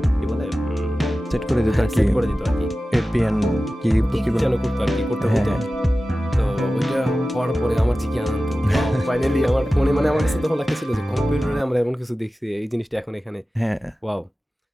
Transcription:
<<
  \new Staff \with { instrumentName = "Analog synth pad" } { \time 4/4 \key d \dorian \tempo 4 = 62 << { d'''1~ | d'''1~ | d'''1 | } \\ { c''1 | <b' e''>2.~ <b' e''>8 c''8~ | c''1 | } >> }
  \new Staff \with { instrumentName = "FM electric piano" } { \time 4/4 \key d \dorian <f c' d' e' a'>4 <f c' d' e' a'>4. <f c' d' e' a'>16 r8. <f c' d' e' a'>16 r16 | r4 <g c' d' e' b'>4.~ <g c' d' e' b'>16 <g c' d' e' b'>8 <f c' d' e' a'>8.~ | <f c' d' e' a'>4 <f c' d' e' a'>4. <f c' d' e' a'>16 r8. <f c' d' e' a'>16 r16 | }
  \new Staff \with { instrumentName = "Slap bass" } { \clef bass \time 4/4 \key d \dorian d,16 r16 d,8. r16 d,16 r16 c,16 r16 d,16 r16 a,,16 a,,16 d,16 r16 | c,16 r16 c,8. r16 c,16 r8 e,16 c16 c16 r16 c16 r16 d,16 | d,16 r16 d,8. r16 d,16 r16 c,16 r16 d,16 r8 g,16 a,,16 a,,16 | }
  \new DrumStaff \with { instrumentName = "Drums" } \drummode { \time 4/4 <hh bd>16 hh16 hh16 hh16 <hh sn>16 hh16 <hh sn>16 <hh bd>16 <hh bd>16 hh16 <hh bd>16 hh16 <hh sn>16 hh16 hh16 hh16 | <hh bd>16 hh16 hh16 <hh sn>16 <hh sn>16 hh16 hh16 hh16 <hh bd>16 hh16 <hh bd>16 hh16 <hh sn>16 hh16 hh16 hh16 | <hh bd>16 hh16 hh16 hh16 <hh sn>16 hh16 <hh sn>16 <hh bd>16 <hh bd>16 hh16 <hh bd>16 hh16 <hh sn>16 hh16 hh16 hh16 | }
>>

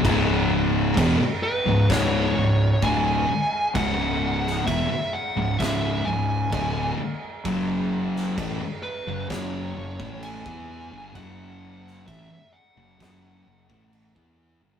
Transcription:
<<
  \new Staff \with { instrumentName = "Lead electric guitar" } { \time 4/4 \key cis \minor \tempo 4 = 65 r4. b'8 cis''4 gis''4 | fis''4 e''8 fis''8 e''8 gis''4 r8 | r4. b'8 cis''4 gis''4 | fis''4 e''8 fis''2 r8 | }
  \new Staff \with { instrumentName = "Distorted electric guitar" } { \clef bass \time 4/4 \key cis \minor <cis, gis, cis>4 <e, b,>16 r8 <cis, gis,>16 <cis, gis, cis>8 <cis, gis,>8 <d, a, d>8 r8 | <cis, gis, cis>4 <e, b,>16 r8 <cis, gis,>16 <cis, gis, cis>8 <cis, gis,>8 <d, a, d>8 r8 | <fis, cis fis>4 <a, e>16 r8 <fis, cis>16 <fis, cis fis>8 <fis, cis>16 <a, e a>8 <e b e'>8 <g, d>16 | <fis, cis fis>4 <a, e>16 r8 <fis, cis>16 <fis, cis fis>8 <fis, cis>16 <a, e a>8 <e b e'>8 <g, d>16 | }
  \new Staff \with { instrumentName = "Distorted electric guitar" } { \clef bass \time 4/4 \key cis \minor <cis, gis, cis>4 <e, b,>16 r8 <cis, gis,>16 <cis, gis, cis>8 <cis, gis,>8 <d, a, d>8 r8 | <cis, gis, cis>4 <e, b,>16 r8 <cis, gis,>16 <cis, gis, cis>8 <cis, gis,>8 <d, a, d>8 r8 | <fis, cis fis>4 <a, e>16 r8 <fis, cis>16 <fis, cis fis>8 <fis, cis>16 <a, e a>8 <e b e'>8 <g, d>16 | <fis, cis fis>4 <a, e>16 r8 <fis, cis>16 <fis, cis fis>8 <fis, cis>16 <a, e a>8 <e b e'>8 <g, d>16 | }
  \new Staff \with { instrumentName = "Fingered electric bass" } { \clef bass \time 4/4 \key cis \minor cis,,4 e,,16 r8 cis,,16 cis,,8 cis,,8 d,,8 r8 | cis,,4 e,,16 r8 cis,,16 cis,,8 cis,,8 d,,8 r8 | fis,,4 a,,16 r8 fis,,16 fis,,8 fis,,16 a,,8 e,8 g,,16 | fis,,4 a,,16 r8 fis,,16 fis,,8 fis,,16 a,,8 e,8 g,,16 | }
  \new DrumStaff \with { instrumentName = "Drums" } \drummode { \time 4/4 <cymc bd>4 <cymc bd>4 <cymc bd sn>4 <cymc bd>4 | <cymc bd>8. sn16 <cymc bd>4 <cymc bd sn>4 <cymc bd>4 | <cymc bd>8. sn16 <cymc bd>4 <cymc bd sn>8. bd16 cymc16 bd8. | <cymc bd>8. sn16 <cymc bd>4 <cymc bd sn>8. bd16 cymc16 bd8. | }
>>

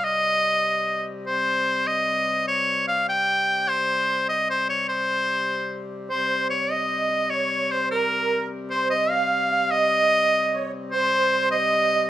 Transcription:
<<
  \new Staff \with { instrumentName = "Accordion" } { \time 6/8 \key c \phrygian \tempo 4. = 99 r2. | r2. | r2. | r2. |
r2. | c''4 des''8 ees''4 ees''8 | des''4 c''8 bes'4. | r8 c''8 ees''8 f''4 f''8 |
ees''2 des''8 r8 | c''4. ees''4 ees''8 | }
  \new Staff \with { instrumentName = "Shawm" } { \time 6/8 \key c \phrygian ees''2~ ees''8 r8 | c''4. ees''4. | des''4 f''8 g''4. | c''4. ees''8 c''8 des''8 |
c''2~ c''8 r8 | c''4 des''8 ees''4. | des''4 c''8 bes'4. | r8 c''8 ees''8 f''4. |
ees''2~ ees''8 r8 | c''4. ees''4. | }
  \new Staff \with { instrumentName = "Harmonium" } { \clef bass \time 6/8 \key c \phrygian <c g>2. | <c g>2.~ | <c g>2.~ | <c g>2.~ |
<c g>2. | <c g>2.~ | <c g>2.~ | <c g>2.~ |
<c g>2. | <c g>2. | }
>>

